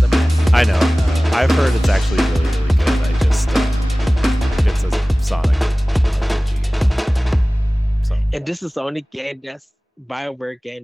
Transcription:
Already playing: A#1
0.12 D#2, snare, closed hi-hat
0.22 closed hi-hat
0.30 closed hi-hat, open hi-hat, ride
0.38 snare
0.47 D#2, kick, closed hi-hat
0.55 snare
0.64 closed hi-hat, ride
0.73 D#2, snare, closed hi-hat
0.81 snare, closed hi-hat
0.98 kick, closed hi-hat, ride
1.07 snare, closed hi-hat
1.15 closed hi-hat
1.24 snare
1.32 snare, closed hi-hat, ride
1.42 D#2
1.50 snare, closed hi-hat
1.59 snare, closed hi-hat
1.62 snare, closed hi-hat
1.67 A#1, open hi-hat, ride
1.76 closed hi-hat
1.84 G#1, kick, closed hi-hat, crash
1.94 snare
2.01 closed hi-hat
2.10 G#1
2.18 snare, closed hi-hat
2.27 closed hi-hat
2.35 kick, closed hi-hat
2.45 snare, closed hi-hat
2.53 closed hi-hat
2.70 D#2, kick, closed hi-hat
2.79 snare
2.87 G#1, snare, closed hi-hat
2.96 closed hi-hat
3.04 closed hi-hat
3.13 snare
3.21 G#1, kick, closed hi-hat
3.30 snare
3.38 closed hi-hat
3.47 G#1, snare
3.55 snare, closed hi-hat
3.72 closed hi-hat
3.82 closed hi-hat
3.90 closed hi-hat
3.99 snare
4.07 kick, closed hi-hat
4.16 G#1, snare
4.24 snare, closed hi-hat
4.33 G#1, closed hi-hat
4.41 C2, snare, closed hi-hat
4.50 D#1, snare
4.58 G1, kick, closed hi-hat
4.67 snare
4.75 closed hi-hat
4.85 G1
4.92 snare, closed hi-hat
5.02 closed hi-hat
5.10 kick, closed hi-hat
5.19 closed hi-hat
5.27 closed hi-hat
5.44 D2, kick, closed hi-hat
5.52 snare
5.61 G1, snare, closed hi-hat
5.70 closed hi-hat
5.78 closed hi-hat
5.88 snare
5.95 G1, kick, closed hi-hat
6.04 snare
6.13 closed hi-hat
6.22 G1, snare
6.29 snare, closed hi-hat
6.47 closed hi-hat
6.56 closed hi-hat
6.64 closed hi-hat
6.73 snare
6.81 B1, kick, closed hi-hat
6.90 B1, snare
6.98 snare, closed hi-hat
7.07 kick, closed hi-hat
7.15 B1, snare, closed hi-hat
7.25 snare
7.33 G#1, kick

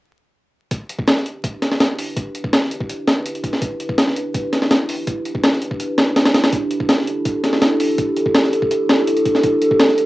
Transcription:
0.71 D4 E4 G4 B4, kick, closed hi-hat
0.89 closed hi-hat
0.98 kick
1.07 snare, closed hi-hat
1.17 snare
1.26 closed hi-hat
1.44 kick, closed hi-hat
1.62 snare, closed hi-hat
1.72 snare
1.80 snare, closed hi-hat
1.99 open hi-hat
2.17 kick, closed hi-hat
2.35 closed hi-hat
2.44 kick
2.53 snare, closed hi-hat
2.62 snare
2.71 closed hi-hat
2.80 kick
2.89 closed hi-hat
3.07 snare, closed hi-hat
3.26 closed hi-hat
3.35 closed hi-hat
3.44 kick, closed hi-hat
3.53 snare
3.62 kick, closed hi-hat
3.80 closed hi-hat
3.89 kick
3.98 snare, closed hi-hat
4.08 snare
4.17 closed hi-hat
4.35 kick, closed hi-hat
4.53 snare, closed hi-hat
4.62 snare
4.71 snare, closed hi-hat
4.89 open hi-hat
5.07 kick, closed hi-hat
5.25 closed hi-hat
5.35 kick
5.43 snare, closed hi-hat
5.53 snare
5.62 closed hi-hat
5.71 kick
5.80 closed hi-hat
5.98 snare, closed hi-hat
6.16 snare, closed hi-hat
6.25 snare, closed hi-hat
6.34 snare, closed hi-hat
6.44 snare, closed hi-hat
6.52 A4, kick, closed hi-hat
6.71 closed hi-hat
6.80 kick
6.89 snare, closed hi-hat
6.98 snare
7.07 closed hi-hat
7.25 kick, closed hi-hat
7.44 snare, closed hi-hat
7.53 snare
7.62 snare, closed hi-hat
7.80 open hi-hat
7.98 kick, closed hi-hat
8.16 closed hi-hat
8.26 kick
8.34 snare, closed hi-hat
8.44 snare
8.53 closed hi-hat
8.62 kick
8.71 closed hi-hat
8.89 snare, closed hi-hat
9.07 closed hi-hat
9.17 closed hi-hat
9.25 kick, closed hi-hat
9.35 snare
9.43 kick, closed hi-hat
9.62 closed hi-hat
9.71 kick
9.80 snare, closed hi-hat
9.89 snare
9.98 closed hi-hat

